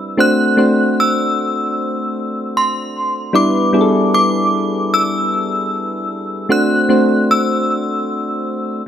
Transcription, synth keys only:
0.17 A3 C4 D4 F#4 C5
0.57 A3 C4 D4 F#4 C5
3.33 G3 B3 D4 E4 B4
3.73 G3 B3 D4 E4 G#4
3.81 A4
6.49 A3 C4 D4 F#4 C5
6.89 A3 C4 D4 F#4 C5

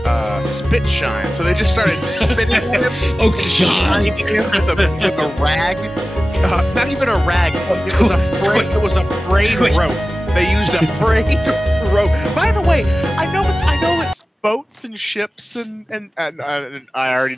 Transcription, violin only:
0.06 C5
0.66 C#5
1.45 D#5
1.64 C#5
2.03 C#5
2.23 C#5
3.02 A#4
3.43 G#4
3.80 D#5
4.20 C#5
4.39 C#5
4.61 C5
4.80 A#4
5.00 C#5
5.19 D#5
5.40 C#5
6.36 A#4
6.56 C#5
6.75 C#5
7.15 F#5
7.36 F5
7.56 D#5
7.96 C#5
9.51 B4
9.71 D#5
9.92 D#5
10.29 G#5
10.69 F5
10.89 D#5
11.07 D#5
12.65 C#5
12.83 C#5
13.04 G#5
13.43 F#5
13.63 A#5
14.02 F#5

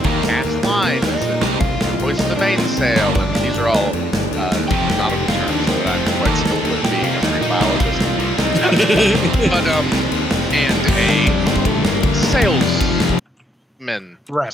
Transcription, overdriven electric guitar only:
0.05 A#3 A#4
0.83 A#3 A#4
1.02 D#4 D#5
1.60 F4 F5
2.18 D#4 D#5
2.36 D4 D5
2.56 C4 C5
3.15 D4 D5
3.33 D4 D5
4.68 G4 G5
5.28 F4 F5
5.49 D4 D5
5.66 C4 C5
5.87 C4 C5
6.26 A4 A5
6.84 G4 G5
7.04 F4 F5
7.22 D#4 D#5
7.41 D#4 D#5
7.79 F4 F5
8.38 D#4 D#5
8.78 D4 D5
9.16 C4 C5
10.89 G3 G4
11.09 D4 D5
11.26 D4 D5
11.46 C4 C5
11.66 A3 A4
11.83 A#3 A#4
12.41 C4 C5
12.60 D4 D5
12.78 F3 F4

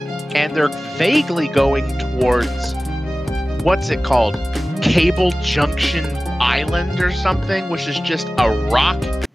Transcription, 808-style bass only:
1.57 C2
2.21 C2
3.28 C2
3.59 C2
3.81 C3
3.91 C2
4.23 G2
4.34 C2
4.66 G3
4.82 C2
4.98 C#2
5.62 C#2
6.68 C#2
6.89 C#3
7.00 C#2
7.32 G#2
8.38 C2
9.02 C2

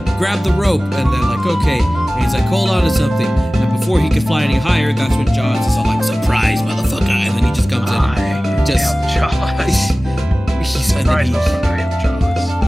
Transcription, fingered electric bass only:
0.07 G2
0.46 D2
0.64 G2
1.03 D2
1.22 G2
1.61 D2
1.80 E2
2.08 G1
2.19 A1
2.38 A2
2.77 E2
2.96 A2
3.35 E2
3.54 A2
3.93 E2
4.11 A2
4.69 A2
5.08 A2
5.27 A2
5.66 A2
5.85 A2
6.24 A2
6.43 A2
7.01 G2
7.40 D2
7.59 G2
7.98 D2
8.17 G2
8.56 D2
8.75 D2
9.32 C2
9.71 G2
9.90 C2
10.29 G2
10.48 C2
10.87 G2
11.06 E2
11.63 F2
12.02 C2
12.21 F2

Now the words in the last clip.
grab the rope," and they're like, "Okay," and he's like, "Hold on to something." And before he could fly any higher, that's when Jaws is all like, "Surprise, motherfucker!" And then he just comes in. And just Jaws. he's and then he I am Jaws.